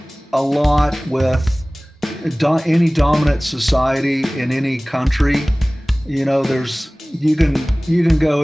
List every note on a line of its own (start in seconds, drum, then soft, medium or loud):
0.09 closed hi-hat medium
0.09 tambourine soft
0.37 closed hi-hat medium
0.37 tambourine soft
0.51 snare soft
0.51 tambourine soft
0.64 kick medium
0.64 closed hi-hat medium
0.64 tambourine soft
0.78 kick loud
0.78 snare soft
0.78 tambourine soft
0.92 snare medium
0.92 tambourine medium
1.20 mid tom medium
1.20 tambourine soft
1.34 floor tom medium
1.47 kick loud
1.47 closed hi-hat medium
1.47 tambourine soft
1.75 closed hi-hat medium
1.75 tambourine medium
2.02 snare loud
2.02 closed hi-hat medium
2.02 tambourine medium
2.18 tambourine soft
2.31 closed hi-hat medium
2.31 tambourine soft
2.58 closed hi-hat medium
2.58 tambourine soft
2.73 snare soft
2.87 closed hi-hat medium
2.87 tambourine soft
2.99 kick loud
3.13 snare loud
3.13 closed hi-hat medium
3.13 tambourine medium
3.27 kick medium
3.41 closed hi-hat medium
3.41 tambourine soft
3.68 kick loud
3.68 closed hi-hat medium
3.68 tambourine soft
3.96 closed hi-hat medium
3.96 tambourine medium
4.10 tambourine soft
4.23 snare loud
4.23 closed hi-hat medium
4.23 tambourine medium
4.38 tambourine soft
4.51 closed hi-hat medium
4.51 tambourine soft
4.79 closed hi-hat medium
4.79 tambourine soft
5.07 kick medium
5.07 closed hi-hat medium
5.07 tambourine soft
5.20 kick loud
5.20 tambourine soft
5.34 snare loud
5.34 closed hi-hat medium
5.34 tambourine medium
5.48 kick medium
5.61 kick medium
5.61 snare soft
5.61 closed hi-hat medium
5.61 tambourine soft
5.89 kick loud
5.89 closed hi-hat medium
5.89 tambourine soft
6.17 closed hi-hat medium
6.17 tambourine soft
6.31 tambourine soft
6.44 snare loud
6.44 closed hi-hat medium
6.44 tambourine medium
6.72 closed hi-hat medium
6.72 tambourine soft
7.00 closed hi-hat medium
7.00 tambourine soft
7.13 tambourine soft
7.28 closed hi-hat medium
7.28 tambourine soft
7.41 kick loud
7.41 snare soft
7.55 snare loud
7.55 closed hi-hat medium
7.55 tambourine loud
7.69 kick medium
7.83 closed hi-hat medium
7.83 tambourine soft
8.10 kick loud
8.10 closed hi-hat medium
8.10 tambourine soft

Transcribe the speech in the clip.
a lot with do, any dominant society in any country you know there's you can you can go